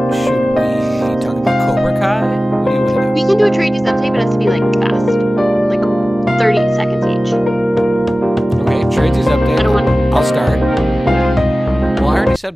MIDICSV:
0, 0, Header, 1, 7, 480
1, 0, Start_track
1, 0, Key_signature, -3, "minor"
1, 0, Tempo, 600000
1, 1415, Time_signature, 4, 2, 24, 8
1, 9888, End_track
2, 0, Start_track
2, 0, Title_t, "Grand piano"
2, 0, Program_c, 0, 0
2, 0, Note_on_c, 0, 72, 85
2, 183, Note_off_c, 0, 72, 0
2, 215, Note_on_c, 0, 72, 86
2, 452, Note_on_c, 0, 75, 94
2, 462, Note_off_c, 0, 72, 0
2, 1142, Note_off_c, 0, 75, 0
2, 1173, Note_on_c, 0, 77, 103
2, 1397, Note_off_c, 0, 77, 0
2, 1416, Note_on_c, 0, 75, 105
2, 2132, Note_on_c, 0, 72, 90
2, 2157, Note_off_c, 0, 75, 0
2, 2358, Note_off_c, 0, 72, 0
2, 2370, Note_on_c, 0, 72, 73
2, 3061, Note_off_c, 0, 72, 0
2, 3576, Note_on_c, 0, 70, 92
2, 4024, Note_off_c, 0, 70, 0
2, 4061, Note_on_c, 0, 70, 89
2, 4301, Note_on_c, 0, 74, 91
2, 4306, Note_off_c, 0, 70, 0
2, 4986, Note_off_c, 0, 74, 0
2, 5016, Note_on_c, 0, 77, 100
2, 5253, Note_on_c, 0, 75, 108
2, 5263, Note_off_c, 0, 77, 0
2, 5942, Note_off_c, 0, 75, 0
2, 5970, Note_on_c, 0, 70, 85
2, 6200, Note_off_c, 0, 70, 0
2, 6212, Note_on_c, 0, 70, 79
2, 6902, Note_off_c, 0, 70, 0
2, 7411, Note_on_c, 0, 72, 102
2, 7861, Note_off_c, 0, 72, 0
2, 7893, Note_on_c, 0, 72, 87
2, 8126, Note_on_c, 0, 75, 94
2, 8141, Note_off_c, 0, 72, 0
2, 8856, Note_on_c, 0, 77, 100
2, 8873, Note_off_c, 0, 75, 0
2, 9079, Note_off_c, 0, 77, 0
2, 9096, Note_on_c, 0, 75, 103
2, 9813, Note_on_c, 0, 72, 93
2, 9837, Note_off_c, 0, 75, 0
2, 9888, Note_off_c, 0, 72, 0
2, 9888, End_track
3, 0, Start_track
3, 0, Title_t, "Analog polysynth"
3, 0, Program_c, 1, 90
3, 8138, Note_on_c, 1, 63, 85
3, 8138, Note_on_c, 1, 67, 87
3, 8139, Note_on_c, 1, 70, 96
3, 8239, Note_off_c, 1, 63, 0
3, 8239, Note_off_c, 1, 67, 0
3, 8239, Note_off_c, 1, 70, 0
3, 8496, Note_on_c, 1, 63, 87
3, 8496, Note_on_c, 1, 70, 97
3, 8497, Note_on_c, 1, 67, 82
3, 8598, Note_off_c, 1, 63, 0
3, 8598, Note_off_c, 1, 67, 0
3, 8598, Note_off_c, 1, 70, 0
3, 8851, Note_on_c, 1, 68, 95
3, 8852, Note_on_c, 1, 65, 102
3, 8853, Note_on_c, 1, 72, 105
3, 9057, Note_off_c, 1, 65, 0
3, 9057, Note_off_c, 1, 68, 0
3, 9058, Note_off_c, 1, 72, 0
3, 9888, End_track
4, 0, Start_track
4, 0, Title_t, "Tine electric piano"
4, 0, Program_c, 2, 4
4, 0, Control_c, 2, 64, 127
4, 0, Note_on_c, 2, 48, 78
4, 0, Note_on_c, 2, 58, 80
4, 0, Note_on_c, 2, 60, 70
4, 0, Note_on_c, 2, 63, 70
4, 0, Note_on_c, 2, 67, 72
4, 0, Note_on_c, 2, 72, 93
4, 0, Note_on_c, 2, 74, 82
4, 86, Note_off_c, 2, 58, 0
4, 86, Note_on_c, 2, 58, 76
4, 88, Note_off_c, 2, 60, 0
4, 88, Note_on_c, 2, 60, 71
4, 91, Note_off_c, 2, 63, 0
4, 91, Note_on_c, 2, 63, 68
4, 93, Note_off_c, 2, 67, 0
4, 93, Note_on_c, 2, 67, 66
4, 96, Note_off_c, 2, 72, 0
4, 96, Note_on_c, 2, 72, 83
4, 184, Note_off_c, 2, 48, 0
4, 354, Note_off_c, 2, 58, 0
4, 355, Note_off_c, 2, 60, 0
4, 356, Note_off_c, 2, 63, 0
4, 358, Note_off_c, 2, 67, 0
4, 359, Note_off_c, 2, 72, 0
4, 447, Note_on_c, 2, 58, 73
4, 451, Note_on_c, 2, 60, 69
4, 451, Note_on_c, 2, 63, 67
4, 454, Note_on_c, 2, 67, 68
4, 457, Note_on_c, 2, 72, 82
4, 715, Note_off_c, 2, 58, 0
4, 716, Note_off_c, 2, 60, 0
4, 716, Note_off_c, 2, 63, 0
4, 718, Note_off_c, 2, 67, 0
4, 719, Note_off_c, 2, 72, 0
4, 808, Note_on_c, 2, 58, 74
4, 813, Note_on_c, 2, 60, 69
4, 813, Note_on_c, 2, 63, 68
4, 817, Note_on_c, 2, 67, 68
4, 817, Note_on_c, 2, 72, 86
4, 1075, Note_off_c, 2, 58, 0
4, 1077, Note_off_c, 2, 60, 0
4, 1078, Note_off_c, 2, 63, 0
4, 1079, Note_off_c, 2, 67, 0
4, 1079, Note_off_c, 2, 72, 0
4, 1167, Note_on_c, 2, 56, 82
4, 1170, Note_on_c, 2, 60, 76
4, 1171, Note_on_c, 2, 48, 72
4, 1172, Note_on_c, 2, 63, 80
4, 1174, Note_on_c, 2, 65, 77
4, 1177, Note_on_c, 2, 72, 93
4, 1184, Control_c, 2, 64, 0
4, 1186, Note_off_c, 2, 74, 0
4, 1323, Control_c, 2, 64, 127
4, 1651, Note_off_c, 2, 56, 0
4, 1653, Note_off_c, 2, 60, 0
4, 1654, Note_off_c, 2, 63, 0
4, 1655, Note_off_c, 2, 65, 0
4, 1656, Note_off_c, 2, 72, 0
4, 1768, Note_on_c, 2, 56, 77
4, 1769, Note_on_c, 2, 60, 71
4, 1773, Note_on_c, 2, 63, 73
4, 1774, Note_on_c, 2, 65, 71
4, 1779, Note_on_c, 2, 72, 88
4, 1861, Note_off_c, 2, 48, 0
4, 1947, Note_off_c, 2, 56, 0
4, 1948, Note_off_c, 2, 60, 0
4, 1950, Note_off_c, 2, 63, 0
4, 1950, Note_off_c, 2, 65, 0
4, 1952, Note_off_c, 2, 72, 0
4, 2012, Note_on_c, 2, 56, 77
4, 2014, Note_on_c, 2, 60, 72
4, 2017, Note_on_c, 2, 63, 70
4, 2018, Note_on_c, 2, 65, 66
4, 2023, Note_on_c, 2, 75, 86
4, 2277, Note_off_c, 2, 56, 0
4, 2278, Note_off_c, 2, 60, 0
4, 2280, Note_off_c, 2, 63, 0
4, 2280, Note_off_c, 2, 65, 0
4, 2282, Note_off_c, 2, 75, 0
4, 2373, Note_on_c, 2, 56, 71
4, 2376, Note_on_c, 2, 60, 73
4, 2378, Note_on_c, 2, 63, 67
4, 2381, Note_on_c, 2, 65, 69
4, 2382, Note_on_c, 2, 72, 83
4, 2637, Note_off_c, 2, 56, 0
4, 2639, Note_off_c, 2, 60, 0
4, 2640, Note_off_c, 2, 63, 0
4, 2641, Note_off_c, 2, 65, 0
4, 2642, Note_off_c, 2, 72, 0
4, 2729, Note_on_c, 2, 56, 78
4, 2732, Note_on_c, 2, 60, 71
4, 2734, Note_on_c, 2, 63, 69
4, 2736, Note_on_c, 2, 65, 71
4, 2738, Note_on_c, 2, 72, 89
4, 2995, Note_off_c, 2, 56, 0
4, 2997, Note_off_c, 2, 60, 0
4, 2998, Note_off_c, 2, 63, 0
4, 2999, Note_off_c, 2, 65, 0
4, 3000, Note_off_c, 2, 72, 0
4, 3093, Note_on_c, 2, 60, 88
4, 3094, Note_on_c, 2, 56, 93
4, 3096, Note_on_c, 2, 63, 87
4, 3100, Note_on_c, 2, 65, 87
4, 3101, Note_on_c, 2, 72, 100
4, 3270, Note_off_c, 2, 56, 0
4, 3270, Note_off_c, 2, 60, 0
4, 3271, Note_off_c, 2, 63, 0
4, 3273, Note_off_c, 2, 65, 0
4, 3274, Note_off_c, 2, 72, 0
4, 3331, Note_on_c, 2, 56, 93
4, 3335, Note_on_c, 2, 58, 81
4, 3336, Note_on_c, 2, 48, 81
4, 3337, Note_on_c, 2, 62, 83
4, 3339, Note_on_c, 2, 65, 88
4, 3342, Note_on_c, 2, 70, 101
4, 3344, Control_c, 2, 64, 0
4, 3481, Control_c, 2, 64, 127
4, 3596, Note_off_c, 2, 56, 0
4, 3598, Note_off_c, 2, 58, 0
4, 3600, Note_off_c, 2, 62, 0
4, 3600, Note_off_c, 2, 65, 0
4, 3602, Note_off_c, 2, 70, 0
4, 3692, Note_on_c, 2, 56, 76
4, 3693, Note_on_c, 2, 58, 73
4, 3695, Note_on_c, 2, 62, 71
4, 3697, Note_on_c, 2, 65, 76
4, 3700, Note_on_c, 2, 67, 87
4, 3869, Note_off_c, 2, 56, 0
4, 3869, Note_off_c, 2, 58, 0
4, 3871, Note_off_c, 2, 62, 0
4, 3872, Note_off_c, 2, 65, 0
4, 3873, Note_off_c, 2, 67, 0
4, 3930, Note_on_c, 2, 56, 77
4, 3934, Note_on_c, 2, 58, 69
4, 3937, Note_on_c, 2, 62, 72
4, 3938, Note_on_c, 2, 65, 67
4, 3942, Note_on_c, 2, 72, 85
4, 4024, Note_off_c, 2, 48, 0
4, 4196, Note_off_c, 2, 56, 0
4, 4198, Note_off_c, 2, 58, 0
4, 4199, Note_off_c, 2, 62, 0
4, 4200, Note_off_c, 2, 65, 0
4, 4202, Note_off_c, 2, 72, 0
4, 4291, Note_on_c, 2, 56, 79
4, 4293, Note_on_c, 2, 58, 68
4, 4296, Note_on_c, 2, 62, 70
4, 4298, Note_on_c, 2, 65, 69
4, 4301, Note_on_c, 2, 67, 79
4, 4556, Note_off_c, 2, 56, 0
4, 4557, Note_off_c, 2, 58, 0
4, 4559, Note_off_c, 2, 62, 0
4, 4560, Note_off_c, 2, 65, 0
4, 4562, Note_off_c, 2, 67, 0
4, 4652, Note_on_c, 2, 56, 76
4, 4654, Note_on_c, 2, 58, 71
4, 4656, Note_on_c, 2, 62, 69
4, 4659, Note_on_c, 2, 65, 75
4, 4661, Note_on_c, 2, 70, 84
4, 4917, Note_off_c, 2, 56, 0
4, 4918, Note_off_c, 2, 58, 0
4, 4919, Note_off_c, 2, 62, 0
4, 4920, Note_off_c, 2, 65, 0
4, 4921, Note_off_c, 2, 70, 0
4, 5011, Note_on_c, 2, 55, 80
4, 5015, Note_on_c, 2, 58, 77
4, 5017, Note_on_c, 2, 63, 77
4, 5018, Note_on_c, 2, 48, 70
4, 5019, Note_on_c, 2, 65, 77
4, 5023, Note_on_c, 2, 70, 88
4, 5024, Control_c, 2, 64, 0
4, 5181, Control_c, 2, 64, 127
4, 5493, Note_off_c, 2, 55, 0
4, 5495, Note_off_c, 2, 58, 0
4, 5496, Note_off_c, 2, 63, 0
4, 5497, Note_off_c, 2, 65, 0
4, 5499, Note_off_c, 2, 70, 0
4, 5613, Note_on_c, 2, 55, 78
4, 5615, Note_on_c, 2, 58, 69
4, 5618, Note_on_c, 2, 63, 76
4, 5619, Note_on_c, 2, 65, 73
4, 5622, Note_on_c, 2, 72, 92
4, 5705, Note_off_c, 2, 48, 0
4, 5790, Note_off_c, 2, 55, 0
4, 5790, Note_off_c, 2, 58, 0
4, 5792, Note_off_c, 2, 63, 0
4, 5793, Note_off_c, 2, 65, 0
4, 5794, Note_off_c, 2, 72, 0
4, 5848, Note_on_c, 2, 55, 75
4, 5852, Note_on_c, 2, 58, 69
4, 5855, Note_on_c, 2, 63, 70
4, 5857, Note_on_c, 2, 65, 70
4, 5860, Note_on_c, 2, 70, 86
4, 6115, Note_off_c, 2, 55, 0
4, 6117, Note_off_c, 2, 58, 0
4, 6119, Note_off_c, 2, 63, 0
4, 6119, Note_off_c, 2, 65, 0
4, 6121, Note_off_c, 2, 70, 0
4, 6212, Note_on_c, 2, 55, 71
4, 6214, Note_on_c, 2, 58, 69
4, 6217, Note_on_c, 2, 63, 70
4, 6221, Note_on_c, 2, 65, 66
4, 6223, Note_on_c, 2, 70, 79
4, 6477, Note_off_c, 2, 55, 0
4, 6478, Note_off_c, 2, 58, 0
4, 6480, Note_off_c, 2, 63, 0
4, 6481, Note_off_c, 2, 65, 0
4, 6482, Note_off_c, 2, 70, 0
4, 6572, Note_on_c, 2, 55, 73
4, 6574, Note_on_c, 2, 58, 68
4, 6577, Note_on_c, 2, 63, 68
4, 6579, Note_on_c, 2, 65, 72
4, 6581, Note_on_c, 2, 67, 84
4, 6837, Note_off_c, 2, 55, 0
4, 6838, Note_off_c, 2, 58, 0
4, 6839, Note_off_c, 2, 63, 0
4, 6840, Note_off_c, 2, 65, 0
4, 6842, Note_off_c, 2, 67, 0
4, 6928, Note_on_c, 2, 55, 91
4, 6931, Note_on_c, 2, 58, 85
4, 6932, Note_on_c, 2, 63, 88
4, 6936, Note_on_c, 2, 65, 84
4, 6937, Note_on_c, 2, 67, 102
4, 7107, Note_off_c, 2, 55, 0
4, 7108, Note_off_c, 2, 58, 0
4, 7109, Note_off_c, 2, 63, 0
4, 7111, Note_off_c, 2, 65, 0
4, 7112, Note_off_c, 2, 67, 0
4, 7169, Note_on_c, 2, 58, 91
4, 7171, Note_on_c, 2, 60, 81
4, 7172, Note_on_c, 2, 48, 81
4, 7174, Note_on_c, 2, 63, 79
4, 7177, Note_on_c, 2, 67, 77
4, 7179, Note_on_c, 2, 72, 95
4, 7184, Control_c, 2, 64, 0
4, 7329, Control_c, 2, 64, 127
4, 7436, Note_off_c, 2, 58, 0
4, 7436, Note_off_c, 2, 60, 0
4, 7438, Note_off_c, 2, 63, 0
4, 7439, Note_off_c, 2, 67, 0
4, 7440, Note_off_c, 2, 72, 0
4, 7530, Note_on_c, 2, 58, 79
4, 7532, Note_on_c, 2, 60, 72
4, 7533, Note_on_c, 2, 63, 71
4, 7535, Note_on_c, 2, 67, 73
4, 7538, Note_on_c, 2, 72, 87
4, 7708, Note_off_c, 2, 58, 0
4, 7709, Note_off_c, 2, 60, 0
4, 7710, Note_off_c, 2, 63, 0
4, 7711, Note_off_c, 2, 67, 0
4, 7712, Note_off_c, 2, 72, 0
4, 7771, Note_on_c, 2, 58, 75
4, 7776, Note_on_c, 2, 60, 68
4, 7778, Note_on_c, 2, 63, 71
4, 7780, Note_on_c, 2, 67, 69
4, 7780, Note_on_c, 2, 72, 84
4, 7862, Note_off_c, 2, 48, 0
4, 8036, Note_off_c, 2, 58, 0
4, 8039, Note_off_c, 2, 60, 0
4, 8040, Note_off_c, 2, 63, 0
4, 8041, Note_off_c, 2, 67, 0
4, 8041, Note_off_c, 2, 72, 0
4, 8129, Note_on_c, 2, 58, 73
4, 8131, Note_on_c, 2, 60, 67
4, 8134, Note_on_c, 2, 63, 68
4, 8136, Note_on_c, 2, 67, 68
4, 8139, Note_on_c, 2, 72, 86
4, 8395, Note_off_c, 2, 58, 0
4, 8397, Note_off_c, 2, 60, 0
4, 8398, Note_off_c, 2, 63, 0
4, 8399, Note_off_c, 2, 67, 0
4, 8400, Note_off_c, 2, 72, 0
4, 8491, Note_on_c, 2, 58, 77
4, 8493, Note_on_c, 2, 60, 68
4, 8494, Note_on_c, 2, 63, 71
4, 8497, Note_on_c, 2, 67, 71
4, 8499, Note_on_c, 2, 72, 84
4, 8756, Note_off_c, 2, 58, 0
4, 8757, Note_off_c, 2, 60, 0
4, 8758, Note_off_c, 2, 63, 0
4, 8760, Note_off_c, 2, 67, 0
4, 8760, Note_off_c, 2, 72, 0
4, 8846, Note_on_c, 2, 56, 83
4, 8851, Note_on_c, 2, 48, 65
4, 8851, Note_on_c, 2, 60, 75
4, 8853, Note_on_c, 2, 63, 77
4, 8854, Note_on_c, 2, 65, 73
4, 8858, Note_on_c, 2, 71, 75
4, 8866, Control_c, 2, 64, 0
4, 8908, Note_on_c, 2, 72, 93
4, 8909, Note_off_c, 2, 71, 0
4, 9022, Control_c, 2, 64, 127
4, 9331, Note_off_c, 2, 56, 0
4, 9333, Note_off_c, 2, 60, 0
4, 9334, Note_off_c, 2, 63, 0
4, 9335, Note_off_c, 2, 65, 0
4, 9362, Note_off_c, 2, 72, 0
4, 9451, Note_on_c, 2, 56, 82
4, 9454, Note_on_c, 2, 60, 70
4, 9456, Note_on_c, 2, 63, 73
4, 9460, Note_on_c, 2, 65, 72
4, 9463, Note_on_c, 2, 72, 90
4, 9541, Note_off_c, 2, 48, 0
4, 9629, Note_off_c, 2, 56, 0
4, 9630, Note_off_c, 2, 60, 0
4, 9631, Note_off_c, 2, 63, 0
4, 9633, Note_off_c, 2, 65, 0
4, 9634, Note_off_c, 2, 72, 0
4, 9690, Note_on_c, 2, 56, 74
4, 9690, Note_on_c, 2, 60, 73
4, 9693, Note_on_c, 2, 63, 68
4, 9696, Note_on_c, 2, 65, 71
4, 9698, Note_on_c, 2, 70, 85
4, 9888, Note_off_c, 2, 56, 0
4, 9888, Note_off_c, 2, 60, 0
4, 9888, Note_off_c, 2, 63, 0
4, 9888, Note_off_c, 2, 65, 0
4, 9888, Note_off_c, 2, 70, 0
4, 9888, End_track
5, 0, Start_track
5, 0, Title_t, "Overdriven electric guitar"
5, 0, Program_c, 3, 29
5, 7171, Note_on_c, 3, 48, 93
5, 7178, Note_on_c, 3, 55, 99
5, 7184, Note_on_c, 3, 60, 107
5, 7641, Note_off_c, 3, 48, 0
5, 7651, Note_off_c, 3, 55, 0
5, 7651, Note_on_c, 3, 48, 64
5, 7660, Note_on_c, 3, 55, 61
5, 7663, Note_off_c, 3, 60, 0
5, 7666, Note_on_c, 3, 60, 61
5, 8121, Note_off_c, 3, 48, 0
5, 8127, Note_off_c, 3, 55, 0
5, 8131, Note_on_c, 3, 48, 82
5, 8137, Note_on_c, 3, 55, 78
5, 8138, Note_off_c, 3, 60, 0
5, 8141, Note_on_c, 3, 60, 96
5, 8601, Note_off_c, 3, 48, 0
5, 8609, Note_off_c, 3, 55, 0
5, 8611, Note_on_c, 3, 48, 61
5, 8619, Note_on_c, 3, 55, 61
5, 8624, Note_off_c, 3, 60, 0
5, 8627, Note_on_c, 3, 60, 64
5, 8850, Note_on_c, 3, 65, 66
5, 8853, Note_off_c, 3, 48, 0
5, 8853, Note_off_c, 3, 60, 0
5, 8857, Note_off_c, 3, 55, 0
5, 8863, Note_on_c, 3, 60, 65
5, 8875, Note_on_c, 3, 53, 51
5, 9888, Note_off_c, 3, 53, 0
5, 9888, Note_off_c, 3, 60, 0
5, 9888, Note_off_c, 3, 65, 0
5, 9888, End_track
6, 0, Start_track
6, 0, Title_t, "Analog synth bass"
6, 0, Program_c, 4, 38
6, 7180, Note_on_c, 4, 36, 95
6, 7351, Note_off_c, 4, 36, 0
6, 7418, Note_on_c, 4, 36, 98
6, 7590, Note_off_c, 4, 36, 0
6, 7660, Note_on_c, 4, 36, 105
6, 7831, Note_off_c, 4, 36, 0
6, 7898, Note_on_c, 4, 36, 101
6, 8156, Note_off_c, 4, 36, 0
6, 8375, Note_on_c, 4, 36, 105
6, 8548, Note_off_c, 4, 36, 0
6, 8618, Note_on_c, 4, 34, 98
6, 8790, Note_off_c, 4, 34, 0
6, 8855, Note_on_c, 4, 36, 105
6, 9201, Note_off_c, 4, 36, 0
6, 9334, Note_on_c, 4, 36, 101
6, 9507, Note_off_c, 4, 36, 0
6, 9579, Note_on_c, 4, 36, 103
6, 9750, Note_off_c, 4, 36, 0
6, 9815, Note_on_c, 4, 36, 108
6, 9888, Note_off_c, 4, 36, 0
6, 9888, End_track
7, 0, Start_track
7, 0, Title_t, "Cajon"
7, 6218, Note_on_c, 9, 38, 58
7, 6298, Note_off_c, 9, 38, 0
7, 6459, Note_on_c, 9, 38, 81
7, 6539, Note_off_c, 9, 38, 0
7, 6695, Note_on_c, 9, 38, 90
7, 6775, Note_off_c, 9, 38, 0
7, 6816, Note_on_c, 9, 36, 80
7, 6896, Note_off_c, 9, 36, 0
7, 6936, Note_on_c, 9, 36, 105
7, 7016, Note_off_c, 9, 36, 0
7, 7058, Note_on_c, 9, 36, 92
7, 7138, Note_off_c, 9, 36, 0
7, 7180, Note_on_c, 9, 36, 116
7, 7260, Note_off_c, 9, 36, 0
7, 7301, Note_on_c, 9, 38, 31
7, 7381, Note_off_c, 9, 38, 0
7, 7419, Note_on_c, 9, 38, 48
7, 7499, Note_off_c, 9, 38, 0
7, 7538, Note_on_c, 9, 38, 28
7, 7618, Note_off_c, 9, 38, 0
7, 7658, Note_on_c, 9, 38, 118
7, 7738, Note_off_c, 9, 38, 0
7, 7898, Note_on_c, 9, 36, 89
7, 7978, Note_off_c, 9, 36, 0
7, 8137, Note_on_c, 9, 38, 47
7, 8217, Note_off_c, 9, 38, 0
7, 8377, Note_on_c, 9, 36, 101
7, 8457, Note_off_c, 9, 36, 0
7, 8615, Note_on_c, 9, 38, 124
7, 8695, Note_off_c, 9, 38, 0
7, 8857, Note_on_c, 9, 38, 43
7, 8937, Note_off_c, 9, 38, 0
7, 9096, Note_on_c, 9, 36, 118
7, 9176, Note_off_c, 9, 36, 0
7, 9216, Note_on_c, 9, 38, 31
7, 9296, Note_off_c, 9, 38, 0
7, 9336, Note_on_c, 9, 38, 45
7, 9416, Note_off_c, 9, 38, 0
7, 9460, Note_on_c, 9, 38, 29
7, 9540, Note_off_c, 9, 38, 0
7, 9577, Note_on_c, 9, 38, 118
7, 9657, Note_off_c, 9, 38, 0
7, 9815, Note_on_c, 9, 36, 87
7, 9888, Note_off_c, 9, 36, 0
7, 9888, End_track
0, 0, End_of_file